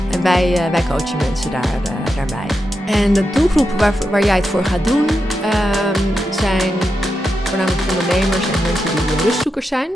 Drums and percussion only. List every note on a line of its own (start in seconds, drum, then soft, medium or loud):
0.13 closed hi-hat medium
0.35 kick medium
0.35 snare medium
0.56 closed hi-hat medium
0.78 kick loud
0.78 snare medium
0.99 closed hi-hat medium
1.21 kick loud
1.21 snare medium
1.43 closed hi-hat medium
1.64 kick loud
1.64 snare medium
1.86 closed hi-hat medium
2.07 kick loud
2.07 snare medium
2.29 closed hi-hat medium
2.51 kick loud
2.51 snare medium
2.72 closed hi-hat medium
2.94 kick loud
2.94 snare medium
3.15 closed hi-hat medium
3.37 kick loud
3.37 snare medium
3.58 closed hi-hat medium
3.80 kick loud
3.80 snare medium
4.02 closed hi-hat medium
4.23 kick loud
4.23 snare medium
4.45 snare medium
4.45 closed hi-hat medium
4.66 kick loud
4.66 snare medium
4.88 snare medium
4.88 closed hi-hat medium
5.10 kick loud
5.10 snare medium
5.31 snare medium
5.31 closed hi-hat medium
5.53 kick loud
5.53 snare medium
5.74 snare medium
5.74 closed hi-hat medium
5.96 kick medium
5.96 snare medium
6.18 snare medium
6.18 closed hi-hat medium
6.39 kick medium
6.39 snare medium
6.61 snare medium
6.61 closed hi-hat medium
6.82 kick medium
6.82 snare medium
7.04 snare medium
7.04 closed hi-hat medium
7.25 kick loud
7.25 snare medium
7.47 snare medium
7.47 closed hi-hat medium
7.69 kick loud
7.69 snare loud
7.80 snare medium
7.90 snare medium
7.90 closed hi-hat medium
8.01 snare medium
8.12 kick loud
8.12 snare loud
8.23 snare medium
8.33 snare medium
8.33 closed hi-hat medium
8.44 snare medium
8.55 kick loud
8.55 snare loud
8.66 snare medium
8.76 snare loud
8.76 closed hi-hat medium
8.88 snare medium
8.98 kick loud
8.98 snare medium
9.09 snare medium
9.20 snare loud
9.20 closed hi-hat medium
9.31 snare medium